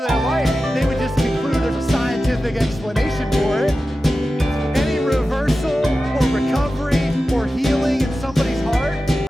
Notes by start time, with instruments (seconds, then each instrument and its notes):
0.05 steel-string acoustic guitar C3, pedal steel guitar C5, upright piano G#5, kick, snare
0.09 fm bass C2, pedal steel guitar D5 G5, upright piano A5
0.18 snare
0.27 upright piano G5, snare
0.35 pedal steel guitar E5
0.45 steel-string acoustic guitar E3 G3 C4 E4, upright piano E5, kick, snare, hi-hat pedal
0.63 upright piano D5, snare
0.81 fm bass G1, steel-string acoustic guitar G2, upright piano C5, kick, snare
0.91 snare
0.99 upright piano A4, snare
1.17 steel-string acoustic guitar E3 G3 C4 E4, upright piano G4, kick, snare, hi-hat pedal
1.35 upright piano E4, snare
1.48 upright piano D#4
1.53 fm bass C2, steel-string acoustic guitar C3, upright piano E4, kick, snare
1.62 snare
1.71 snare
1.88 steel-string acoustic guitar E3 G3 C4 E4, kick, snare, hi-hat pedal
2.07 snare
2.24 fm bass G1, steel-string acoustic guitar B2, kick, snare
2.33 snare
2.43 snare
2.60 steel-string acoustic guitar A2, kick, snare, hi-hat pedal
2.78 snare
2.96 fm bass G1, steel-string acoustic guitar G2, pedal steel guitar C5 E5 G5, kick, snare
3.05 snare
3.14 pedal steel guitar B4, snare
3.22 pedal steel guitar D5
3.32 steel-string acoustic guitar D3 G3 B3 G4, kick, snare, hi-hat pedal
3.50 snare
3.68 fm bass D2, steel-string acoustic guitar D3, kick, snare
3.77 snare
3.86 snare
4.04 steel-string acoustic guitar D3 G3 B3 G4, kick, snare, hi-hat pedal
4.22 snare
4.40 fm bass D2, steel-string acoustic guitar D3, pedal steel guitar B4 D5 G5, kick, snare
4.58 pedal steel guitar F#5, snare
4.65 pedal steel guitar A4
4.75 steel-string acoustic guitar D3 A3 D4 F#4, kick, snare, hi-hat pedal
4.94 snare
5.12 fm bass A1, steel-string acoustic guitar A2, kick, snare
5.30 snare
5.48 steel-string acoustic guitar D3 A3 D4 F#4, kick, snare, hi-hat pedal
5.66 snare
5.84 fm bass C2, steel-string acoustic guitar C3, pedal steel guitar C5 D5 F#5, kick, snare
6.03 pedal steel guitar G5, snare
6.10 pedal steel guitar E5
6.20 steel-string acoustic guitar E3 G3 C4 E4, kick, snare, hi-hat pedal
6.39 snare
6.56 fm bass G1, steel-string acoustic guitar G2, kick, snare
6.65 snare
6.74 snare
6.91 steel-string acoustic guitar E3 G3 C4 E4, kick, snare, hi-hat pedal
7.10 steel-string acoustic guitar C4 E4, snare
7.28 fm bass C2, steel-string acoustic guitar C3, kick, snare
7.37 snare
7.46 snare
7.64 fm bass C2, steel-string acoustic guitar E3 G3 C4 E4, kick, snare, hi-hat pedal
7.82 steel-string acoustic guitar C4 E4, snare
8.00 fm bass B1, steel-string acoustic guitar G2, kick, snare
8.10 snare
8.19 snare
8.36 fm bass A1, steel-string acoustic guitar E3 G3 C4 E4, kick, snare, hi-hat pedal
8.55 snare
8.73 fm bass G1, steel-string acoustic guitar G2, pedal steel guitar B4 E5 G5, kick, snare
8.82 snare
8.91 snare
8.99 pedal steel guitar D5
9.08 steel-string acoustic guitar D3 G3 B3 G4, kick, snare, hi-hat pedal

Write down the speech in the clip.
their life, they would just conclude there's a scientific explanation for it. Any reversal or recovery or healing in somebody's heart,